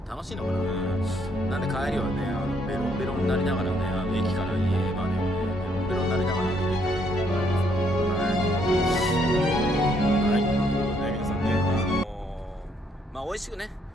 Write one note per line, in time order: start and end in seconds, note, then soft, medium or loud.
0.28 1.79 F#2 soft
0.28 1.63 C#4 soft
0.32 1.75 F#4 soft
0.32 1.77 A4 soft
0.39 0.77 F#1 soft
0.39 0.80 F#2 soft
0.39 0.60 A3 soft
0.39 0.60 F#4 soft
0.39 0.60 C#5 soft
0.62 0.85 C#4 soft
0.62 0.85 A4 soft
0.85 1.26 F#2 soft
0.85 1.08 A3 soft
0.85 1.09 F#4 soft
0.85 1.09 C#5 soft
1.08 1.31 C#4 soft
1.08 1.31 A4 soft
1.08 1.32 A4 soft
1.32 1.72 F#2 soft
1.32 1.53 A3 soft
1.32 1.53 F#4 soft
1.32 1.53 C#5 soft
1.55 1.77 C#4 soft
1.55 1.78 A4 soft
1.60 3.06 C#3 soft
1.64 2.99 C#4 soft
1.68 3.11 F4 soft
1.73 3.13 B4 soft
1.77 2.18 C#2 soft
1.77 2.16 C#2 soft
1.77 1.99 B3 soft
1.77 1.99 F4 soft
1.77 1.99 C#5 soft
2.01 2.23 C#4 soft
2.01 2.23 G#4 soft
2.01 2.24 B4 soft
2.23 2.63 C#2 soft
2.23 2.46 B3 soft
2.23 2.46 F4 soft
2.23 2.46 C#5 soft
2.46 2.68 C#4 soft
2.46 2.68 G#4 soft
2.46 2.69 B4 soft
2.69 3.08 C#2 soft
2.69 2.89 B3 soft
2.69 2.89 F4 soft
2.69 2.90 C#5 soft
2.91 3.14 C#4 soft
2.91 3.14 G#4 soft
2.91 3.14 B4 soft
2.95 5.70 F#2 soft
3.00 5.74 C#4 soft
3.05 5.79 F#4 soft
3.09 5.83 A4 soft
3.14 3.51 F#1 medium
3.14 3.54 F#2 soft
3.14 3.35 A3 soft
3.14 3.34 F#4 soft
3.14 3.35 C#5 soft
3.36 3.59 C#4 soft
3.36 3.59 A4 soft
3.59 3.99 F#2 soft
3.59 3.81 A3 soft
3.59 3.81 F#4 soft
3.59 3.82 C#5 soft
3.81 4.04 C#4 soft
3.81 4.04 A4 soft
4.04 4.44 F#2 medium
4.04 4.25 A3 soft
4.04 4.25 F#4 soft
4.04 4.25 C#5 soft
4.26 4.49 C#4 soft
4.26 4.49 A4 soft
4.26 4.50 A4 soft
4.49 4.87 F#1 medium
4.49 4.90 F#2 soft
4.49 4.72 A3 soft
4.49 4.72 F#4 soft
4.49 4.72 C#5 soft
4.72 4.95 C#4 soft
4.72 4.95 A4 soft
4.72 4.96 A4 soft
4.95 5.36 F#2 soft
4.95 5.16 A3 soft
4.95 5.17 F#4 soft
4.95 5.17 C#5 soft
5.18 5.41 C#4 soft
5.18 5.41 A4 soft
5.18 5.42 A4 soft
5.41 5.84 F#2 soft
5.41 5.65 A3 soft
5.41 5.65 F#4 soft
5.41 5.66 C#5 soft
5.65 5.89 C#4 soft
5.65 5.89 A4 soft
5.65 5.88 A4 soft
5.71 7.08 F#2 soft
5.75 7.12 C#4 soft
5.80 7.24 F#4 soft
5.84 7.26 A4 soft
5.89 6.30 F#1 soft
5.89 6.30 F#2 soft
5.89 6.11 F#3 soft
5.89 6.11 F#4 soft
5.89 6.11 A4 soft
5.89 6.11 C#5 soft
5.89 6.22 F#5 soft
6.12 6.34 F#3 soft
6.12 6.34 F#4 soft
6.12 6.33 A4 soft
6.12 6.33 C#5 soft
6.25 6.36 B5 soft
6.34 6.76 F#1 soft
6.34 6.76 F#2 soft
6.34 6.57 F#3 soft
6.34 6.57 F#4 soft
6.34 6.56 A4 soft
6.34 6.57 C#5 soft
6.34 6.70 A5 soft
6.58 6.81 F#3 soft
6.58 6.81 F#4 soft
6.58 6.80 A4 soft
6.58 6.79 C#5 soft
6.72 6.82 G#5 soft
6.80 7.21 F#1 soft
6.80 7.21 F#2 soft
6.80 7.03 F#3 soft
6.80 7.03 F#4 soft
6.80 7.02 A4 soft
6.80 7.02 C#5 soft
6.80 7.15 F#5 medium
7.03 7.26 F#3 soft
7.03 7.26 F#4 soft
7.03 7.26 A4 soft
7.03 7.25 C#5 soft
7.09 8.54 F#2 soft
7.13 8.47 C#4 soft
7.13 7.21 E5 soft
7.18 8.59 F4 soft
7.22 7.66 F#2 soft
7.22 8.61 G#4 soft
7.26 7.66 F#1 soft
7.26 7.49 G#3 soft
7.26 7.49 F4 soft
7.26 7.48 G#4 soft
7.26 7.48 C#5 soft
7.26 7.71 D5 soft
7.49 7.71 G#3 soft
7.49 7.71 F4 soft
7.49 7.69 G#4 soft
7.49 7.70 C#5 soft
7.71 8.11 F#1 soft
7.71 8.11 F#2 soft
7.71 7.93 G#3 soft
7.71 7.93 F4 soft
7.71 7.92 G#4 soft
7.71 7.92 C#5 soft
7.71 8.16 C#5 medium
7.93 8.15 G#3 soft
7.93 8.15 F4 soft
7.93 8.14 G#4 soft
7.93 8.15 C#5 soft
8.16 8.56 F#1 soft
8.16 8.56 F#2 medium
8.16 8.38 G#3 soft
8.16 8.38 F4 soft
8.16 8.37 G#4 soft
8.16 8.37 C#5 soft
8.16 8.60 F5 medium
8.38 8.61 G#3 soft
8.38 8.61 F4 soft
8.38 8.61 G#4 soft
8.38 8.60 C#5 soft
8.44 9.45 E3 soft
8.48 9.48 C#4 soft
8.52 9.42 F#4 soft
8.57 9.01 E2 medium
8.57 9.52 A#4 soft
8.57 8.83 A#4 medium
8.57 8.83 C#5 medium
8.61 9.01 E1 medium
8.61 8.83 F#3 medium
8.61 8.83 F#4 medium
8.61 8.94 F#5 medium
8.84 9.06 F#3 soft
8.84 9.05 F#4 soft
8.84 9.06 A#4 soft
8.84 9.06 C#5 soft
8.96 9.07 B5 medium
9.06 9.47 E1 medium
9.06 9.47 E2 medium
9.06 9.29 F#3 soft
9.06 9.29 F#4 soft
9.06 9.29 A#4 soft
9.06 9.28 C#5 soft
9.06 9.41 A#5 medium
9.30 9.52 F#3 soft
9.30 9.52 F#4 soft
9.30 9.52 A#4 soft
9.30 9.52 C#5 soft
9.34 9.92 D3 soft
9.39 9.94 B3 soft
9.39 9.52 G5 medium
9.43 9.96 F#4 soft
9.48 9.99 B4 soft
9.52 9.94 D2 medium
9.52 9.75 F#3 soft
9.52 9.75 F#4 soft
9.52 9.75 B4 soft
9.52 9.75 G#5 medium
9.75 9.99 F#3 soft
9.75 9.99 F#4 soft
9.75 9.99 B4 soft
9.75 9.99 F#5 medium
9.81 11.34 C#3 soft
9.85 11.36 G#3 soft
9.90 11.38 G#4 soft
9.94 11.35 C#5 soft
9.99 10.41 C#2 soft
9.99 10.41 C#2 medium
9.99 10.22 G#3 soft
9.99 10.22 C#4 soft
9.99 10.21 G#4 soft
9.99 10.21 C#5 soft
9.99 10.92 F5 medium
10.22 10.45 G#3 soft
10.22 10.45 C#4 soft
10.22 10.44 G#4 soft
10.22 10.44 C#5 soft
10.46 10.88 C#2 soft
10.46 10.68 G#3 soft
10.46 10.69 C#4 soft
10.46 10.68 G#4 soft
10.46 10.68 C#5 soft
10.69 10.92 G#3 soft
10.69 10.92 C#4 soft
10.69 10.92 G#4 soft
10.69 10.92 C#5 soft
10.93 11.36 C#2 soft
10.93 11.16 G#3 soft
10.93 11.15 C#4 soft
10.93 11.16 G#4 soft
10.93 11.16 C#5 soft
11.17 11.40 G#3 soft
11.17 11.39 C#4 soft
11.17 11.40 G#4 soft
11.17 11.39 C#5 soft
11.23 12.03 F#2 soft
11.28 12.03 A3 soft
11.32 12.03 F#4 soft
11.37 12.03 C#5 soft
11.41 11.82 F#1 soft
11.41 11.82 F#2 soft
11.41 11.63 A3 soft
11.41 11.63 C#4 soft
11.41 11.63 F#4 soft
11.41 11.63 C#5 soft
11.41 11.74 A5 medium
11.64 11.86 A3 soft
11.64 11.86 C#4 soft
11.64 11.85 F#4 soft
11.64 11.84 C#5 soft
11.77 11.82 D6 medium
11.86 12.03 F#1 soft
11.86 12.03 F#2 soft
11.86 12.03 A3 soft
11.86 12.03 C#4 soft
11.86 12.03 F#4 soft
11.86 12.03 C#5 soft
11.86 12.03 C#6 soft